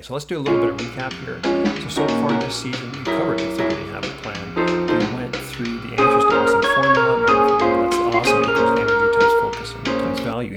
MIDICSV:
0, 0, Header, 1, 5, 480
1, 0, Start_track
1, 0, Key_signature, -5, "minor"
1, 0, Tempo, 323799
1, 683, Time_signature, 4, 2, 24, 8
1, 15309, End_track
2, 0, Start_track
2, 0, Title_t, "Tonewheel organ"
2, 0, Program_c, 0, 16
2, 8865, Note_on_c, 0, 68, 88
2, 9349, Note_off_c, 0, 68, 0
2, 9356, Note_on_c, 0, 70, 81
2, 9788, Note_off_c, 0, 70, 0
2, 9843, Note_on_c, 0, 73, 91
2, 10318, Note_off_c, 0, 73, 0
2, 10328, Note_on_c, 0, 70, 89
2, 10800, Note_off_c, 0, 70, 0
2, 10800, Note_on_c, 0, 68, 84
2, 11276, Note_off_c, 0, 68, 0
2, 11286, Note_on_c, 0, 65, 72
2, 11995, Note_off_c, 0, 65, 0
2, 12067, Note_on_c, 0, 65, 69
2, 12137, Note_off_c, 0, 65, 0
2, 12259, Note_on_c, 0, 68, 83
2, 12515, Note_off_c, 0, 68, 0
2, 12569, Note_on_c, 0, 70, 80
2, 13916, Note_off_c, 0, 70, 0
2, 15309, End_track
3, 0, Start_track
3, 0, Title_t, "Hollow-body jazz guitar"
3, 0, Program_c, 1, 26
3, 690, Note_on_c, 1, 56, 51
3, 693, Note_on_c, 1, 61, 53
3, 708, Note_on_c, 1, 65, 56
3, 961, Note_off_c, 1, 56, 0
3, 962, Note_off_c, 1, 61, 0
3, 969, Note_off_c, 1, 65, 0
3, 2129, Note_on_c, 1, 56, 41
3, 2143, Note_on_c, 1, 61, 45
3, 2149, Note_on_c, 1, 65, 49
3, 2401, Note_off_c, 1, 56, 0
3, 2408, Note_off_c, 1, 61, 0
3, 2411, Note_off_c, 1, 65, 0
3, 2903, Note_on_c, 1, 51, 52
3, 2917, Note_on_c, 1, 61, 61
3, 2919, Note_on_c, 1, 66, 63
3, 2924, Note_on_c, 1, 70, 59
3, 3356, Note_off_c, 1, 51, 0
3, 3363, Note_off_c, 1, 61, 0
3, 3364, Note_off_c, 1, 66, 0
3, 3367, Note_off_c, 1, 70, 0
3, 3390, Note_on_c, 1, 51, 42
3, 3400, Note_on_c, 1, 61, 46
3, 3406, Note_on_c, 1, 66, 48
3, 3406, Note_on_c, 1, 70, 56
3, 3549, Note_off_c, 1, 51, 0
3, 3554, Note_off_c, 1, 61, 0
3, 3557, Note_off_c, 1, 66, 0
3, 3557, Note_off_c, 1, 70, 0
3, 4540, Note_on_c, 1, 54, 52
3, 4545, Note_on_c, 1, 68, 54
3, 4548, Note_on_c, 1, 64, 58
3, 4561, Note_on_c, 1, 70, 64
3, 5257, Note_off_c, 1, 54, 0
3, 5259, Note_off_c, 1, 68, 0
3, 5261, Note_off_c, 1, 64, 0
3, 5267, Note_off_c, 1, 70, 0
3, 5314, Note_on_c, 1, 54, 54
3, 5316, Note_on_c, 1, 64, 47
3, 5324, Note_on_c, 1, 68, 62
3, 5332, Note_on_c, 1, 70, 54
3, 5471, Note_off_c, 1, 54, 0
3, 5472, Note_off_c, 1, 64, 0
3, 5476, Note_off_c, 1, 68, 0
3, 5480, Note_off_c, 1, 70, 0
3, 6759, Note_on_c, 1, 53, 57
3, 6767, Note_on_c, 1, 63, 60
3, 6777, Note_on_c, 1, 69, 64
3, 6784, Note_on_c, 1, 72, 58
3, 7205, Note_off_c, 1, 53, 0
3, 7209, Note_off_c, 1, 63, 0
3, 7214, Note_off_c, 1, 69, 0
3, 7217, Note_off_c, 1, 72, 0
3, 7230, Note_on_c, 1, 53, 52
3, 7237, Note_on_c, 1, 63, 52
3, 7245, Note_on_c, 1, 72, 59
3, 7250, Note_on_c, 1, 69, 52
3, 7389, Note_off_c, 1, 53, 0
3, 7392, Note_off_c, 1, 63, 0
3, 7397, Note_off_c, 1, 72, 0
3, 7399, Note_off_c, 1, 69, 0
3, 8864, Note_on_c, 1, 58, 52
3, 8877, Note_on_c, 1, 61, 58
3, 8880, Note_on_c, 1, 68, 54
3, 8884, Note_on_c, 1, 72, 57
3, 9128, Note_off_c, 1, 58, 0
3, 9135, Note_off_c, 1, 61, 0
3, 9136, Note_off_c, 1, 68, 0
3, 9139, Note_off_c, 1, 72, 0
3, 9355, Note_on_c, 1, 58, 46
3, 9361, Note_on_c, 1, 61, 54
3, 9364, Note_on_c, 1, 68, 54
3, 9376, Note_on_c, 1, 72, 55
3, 9614, Note_off_c, 1, 58, 0
3, 9616, Note_off_c, 1, 61, 0
3, 9618, Note_off_c, 1, 68, 0
3, 9624, Note_off_c, 1, 72, 0
3, 10776, Note_on_c, 1, 58, 52
3, 10779, Note_on_c, 1, 61, 58
3, 10783, Note_on_c, 1, 68, 58
3, 10786, Note_on_c, 1, 72, 51
3, 11043, Note_off_c, 1, 58, 0
3, 11045, Note_off_c, 1, 61, 0
3, 11047, Note_off_c, 1, 68, 0
3, 11048, Note_off_c, 1, 72, 0
3, 11264, Note_on_c, 1, 58, 53
3, 11276, Note_on_c, 1, 61, 47
3, 11276, Note_on_c, 1, 68, 51
3, 11285, Note_on_c, 1, 72, 49
3, 11527, Note_off_c, 1, 58, 0
3, 11533, Note_off_c, 1, 61, 0
3, 11533, Note_off_c, 1, 68, 0
3, 11538, Note_off_c, 1, 72, 0
3, 12214, Note_on_c, 1, 58, 46
3, 12218, Note_on_c, 1, 68, 48
3, 12222, Note_on_c, 1, 61, 51
3, 12225, Note_on_c, 1, 72, 52
3, 12481, Note_off_c, 1, 58, 0
3, 12484, Note_off_c, 1, 68, 0
3, 12486, Note_off_c, 1, 61, 0
3, 12487, Note_off_c, 1, 72, 0
3, 12681, Note_on_c, 1, 58, 49
3, 12692, Note_on_c, 1, 61, 44
3, 12699, Note_on_c, 1, 68, 47
3, 12700, Note_on_c, 1, 72, 48
3, 12955, Note_off_c, 1, 58, 0
3, 12960, Note_off_c, 1, 61, 0
3, 12964, Note_off_c, 1, 68, 0
3, 12964, Note_off_c, 1, 72, 0
3, 14614, Note_on_c, 1, 58, 45
3, 14621, Note_on_c, 1, 61, 47
3, 14627, Note_on_c, 1, 72, 46
3, 14628, Note_on_c, 1, 68, 46
3, 15309, Note_off_c, 1, 58, 0
3, 15309, Note_off_c, 1, 61, 0
3, 15309, Note_off_c, 1, 68, 0
3, 15309, Note_off_c, 1, 72, 0
3, 15309, End_track
4, 0, Start_track
4, 0, Title_t, "Tonewheel organ"
4, 0, Program_c, 2, 16
4, 688, Note_on_c, 2, 34, 72
4, 1599, Note_off_c, 2, 34, 0
4, 1645, Note_on_c, 2, 41, 66
4, 2558, Note_off_c, 2, 41, 0
4, 2601, Note_on_c, 2, 39, 69
4, 3050, Note_off_c, 2, 39, 0
4, 3076, Note_on_c, 2, 46, 66
4, 3527, Note_off_c, 2, 46, 0
4, 3568, Note_on_c, 2, 34, 74
4, 4297, Note_off_c, 2, 34, 0
4, 4338, Note_on_c, 2, 31, 63
4, 4508, Note_off_c, 2, 31, 0
4, 4529, Note_on_c, 2, 30, 75
4, 5257, Note_off_c, 2, 30, 0
4, 5299, Note_on_c, 2, 30, 37
4, 5390, Note_off_c, 2, 30, 0
4, 5482, Note_on_c, 2, 37, 79
4, 6213, Note_off_c, 2, 37, 0
4, 6268, Note_on_c, 2, 37, 36
4, 6357, Note_off_c, 2, 37, 0
4, 6441, Note_on_c, 2, 41, 80
4, 7356, Note_off_c, 2, 41, 0
4, 7403, Note_on_c, 2, 36, 73
4, 8316, Note_off_c, 2, 36, 0
4, 8364, Note_on_c, 2, 34, 82
4, 9093, Note_off_c, 2, 34, 0
4, 9159, Note_on_c, 2, 34, 34
4, 9245, Note_off_c, 2, 34, 0
4, 9329, Note_on_c, 2, 29, 73
4, 10239, Note_off_c, 2, 29, 0
4, 10280, Note_on_c, 2, 34, 83
4, 11011, Note_off_c, 2, 34, 0
4, 11064, Note_on_c, 2, 34, 35
4, 11153, Note_off_c, 2, 34, 0
4, 11251, Note_on_c, 2, 29, 77
4, 12159, Note_off_c, 2, 29, 0
4, 12195, Note_on_c, 2, 34, 79
4, 13110, Note_off_c, 2, 34, 0
4, 13163, Note_on_c, 2, 29, 86
4, 13890, Note_off_c, 2, 29, 0
4, 13940, Note_on_c, 2, 29, 33
4, 14029, Note_off_c, 2, 29, 0
4, 14117, Note_on_c, 2, 34, 72
4, 14847, Note_off_c, 2, 34, 0
4, 14896, Note_on_c, 2, 41, 59
4, 15063, Note_off_c, 2, 41, 0
4, 15068, Note_on_c, 2, 29, 73
4, 15309, Note_off_c, 2, 29, 0
4, 15309, End_track
5, 0, Start_track
5, 0, Title_t, "Drums"
5, 680, Note_on_c, 9, 51, 41
5, 828, Note_off_c, 9, 51, 0
5, 1163, Note_on_c, 9, 44, 48
5, 1163, Note_on_c, 9, 51, 52
5, 1311, Note_off_c, 9, 44, 0
5, 1311, Note_off_c, 9, 51, 0
5, 1473, Note_on_c, 9, 51, 33
5, 1621, Note_off_c, 9, 51, 0
5, 1642, Note_on_c, 9, 51, 43
5, 1790, Note_off_c, 9, 51, 0
5, 2127, Note_on_c, 9, 37, 49
5, 2127, Note_on_c, 9, 44, 48
5, 2127, Note_on_c, 9, 51, 58
5, 2275, Note_off_c, 9, 37, 0
5, 2275, Note_off_c, 9, 44, 0
5, 2275, Note_off_c, 9, 51, 0
5, 2432, Note_on_c, 9, 38, 40
5, 2580, Note_off_c, 9, 38, 0
5, 2610, Note_on_c, 9, 51, 44
5, 2758, Note_off_c, 9, 51, 0
5, 3087, Note_on_c, 9, 44, 52
5, 3087, Note_on_c, 9, 51, 50
5, 3235, Note_off_c, 9, 44, 0
5, 3235, Note_off_c, 9, 51, 0
5, 3393, Note_on_c, 9, 51, 36
5, 3541, Note_off_c, 9, 51, 0
5, 3568, Note_on_c, 9, 51, 43
5, 3716, Note_off_c, 9, 51, 0
5, 4045, Note_on_c, 9, 37, 46
5, 4045, Note_on_c, 9, 44, 49
5, 4045, Note_on_c, 9, 51, 50
5, 4193, Note_off_c, 9, 37, 0
5, 4193, Note_off_c, 9, 44, 0
5, 4193, Note_off_c, 9, 51, 0
5, 4350, Note_on_c, 9, 51, 35
5, 4498, Note_off_c, 9, 51, 0
5, 4524, Note_on_c, 9, 51, 43
5, 4672, Note_off_c, 9, 51, 0
5, 5011, Note_on_c, 9, 44, 45
5, 5011, Note_on_c, 9, 51, 57
5, 5159, Note_off_c, 9, 44, 0
5, 5159, Note_off_c, 9, 51, 0
5, 5311, Note_on_c, 9, 51, 37
5, 5459, Note_off_c, 9, 51, 0
5, 5485, Note_on_c, 9, 51, 44
5, 5633, Note_off_c, 9, 51, 0
5, 5972, Note_on_c, 9, 37, 52
5, 5972, Note_on_c, 9, 44, 49
5, 5972, Note_on_c, 9, 51, 53
5, 6120, Note_off_c, 9, 37, 0
5, 6120, Note_off_c, 9, 44, 0
5, 6120, Note_off_c, 9, 51, 0
5, 6276, Note_on_c, 9, 51, 38
5, 6424, Note_off_c, 9, 51, 0
5, 6444, Note_on_c, 9, 51, 48
5, 6592, Note_off_c, 9, 51, 0
5, 6928, Note_on_c, 9, 44, 54
5, 6928, Note_on_c, 9, 51, 53
5, 7077, Note_off_c, 9, 44, 0
5, 7077, Note_off_c, 9, 51, 0
5, 7232, Note_on_c, 9, 51, 37
5, 7380, Note_off_c, 9, 51, 0
5, 7414, Note_on_c, 9, 38, 30
5, 7414, Note_on_c, 9, 51, 39
5, 7562, Note_off_c, 9, 38, 0
5, 7562, Note_off_c, 9, 51, 0
5, 7717, Note_on_c, 9, 36, 37
5, 7866, Note_off_c, 9, 36, 0
5, 7906, Note_on_c, 9, 37, 53
5, 7906, Note_on_c, 9, 44, 42
5, 7906, Note_on_c, 9, 51, 52
5, 8054, Note_off_c, 9, 37, 0
5, 8054, Note_off_c, 9, 44, 0
5, 8054, Note_off_c, 9, 51, 0
5, 8201, Note_on_c, 9, 51, 35
5, 8349, Note_off_c, 9, 51, 0
5, 8375, Note_on_c, 9, 51, 46
5, 8523, Note_off_c, 9, 51, 0
5, 8863, Note_on_c, 9, 44, 51
5, 8863, Note_on_c, 9, 51, 51
5, 9011, Note_off_c, 9, 44, 0
5, 9011, Note_off_c, 9, 51, 0
5, 9341, Note_on_c, 9, 51, 44
5, 9489, Note_off_c, 9, 51, 0
5, 9816, Note_on_c, 9, 37, 50
5, 9816, Note_on_c, 9, 44, 54
5, 9816, Note_on_c, 9, 51, 56
5, 9964, Note_off_c, 9, 37, 0
5, 9964, Note_off_c, 9, 44, 0
5, 9964, Note_off_c, 9, 51, 0
5, 10123, Note_on_c, 9, 51, 43
5, 10271, Note_off_c, 9, 51, 0
5, 10296, Note_on_c, 9, 51, 49
5, 10444, Note_off_c, 9, 51, 0
5, 10782, Note_on_c, 9, 44, 55
5, 10782, Note_on_c, 9, 51, 55
5, 10930, Note_off_c, 9, 44, 0
5, 10930, Note_off_c, 9, 51, 0
5, 11091, Note_on_c, 9, 51, 38
5, 11239, Note_off_c, 9, 51, 0
5, 11255, Note_on_c, 9, 51, 47
5, 11404, Note_off_c, 9, 51, 0
5, 11734, Note_on_c, 9, 37, 52
5, 11734, Note_on_c, 9, 44, 51
5, 11734, Note_on_c, 9, 51, 58
5, 11882, Note_off_c, 9, 37, 0
5, 11882, Note_off_c, 9, 44, 0
5, 11882, Note_off_c, 9, 51, 0
5, 12038, Note_on_c, 9, 51, 39
5, 12186, Note_off_c, 9, 51, 0
5, 12208, Note_on_c, 9, 51, 49
5, 12356, Note_off_c, 9, 51, 0
5, 12503, Note_on_c, 9, 51, 59
5, 12507, Note_on_c, 9, 36, 67
5, 12651, Note_off_c, 9, 51, 0
5, 12655, Note_off_c, 9, 36, 0
5, 12682, Note_on_c, 9, 44, 53
5, 12830, Note_off_c, 9, 44, 0
5, 12989, Note_on_c, 9, 51, 40
5, 13138, Note_off_c, 9, 51, 0
5, 13166, Note_on_c, 9, 51, 45
5, 13314, Note_off_c, 9, 51, 0
5, 13643, Note_on_c, 9, 37, 57
5, 13643, Note_on_c, 9, 44, 58
5, 13643, Note_on_c, 9, 51, 56
5, 13791, Note_off_c, 9, 37, 0
5, 13791, Note_off_c, 9, 44, 0
5, 13791, Note_off_c, 9, 51, 0
5, 14126, Note_on_c, 9, 51, 51
5, 14274, Note_off_c, 9, 51, 0
5, 14605, Note_on_c, 9, 44, 42
5, 14605, Note_on_c, 9, 51, 62
5, 14753, Note_off_c, 9, 44, 0
5, 14753, Note_off_c, 9, 51, 0
5, 14902, Note_on_c, 9, 36, 50
5, 15051, Note_off_c, 9, 36, 0
5, 15080, Note_on_c, 9, 51, 48
5, 15229, Note_off_c, 9, 51, 0
5, 15309, End_track
0, 0, End_of_file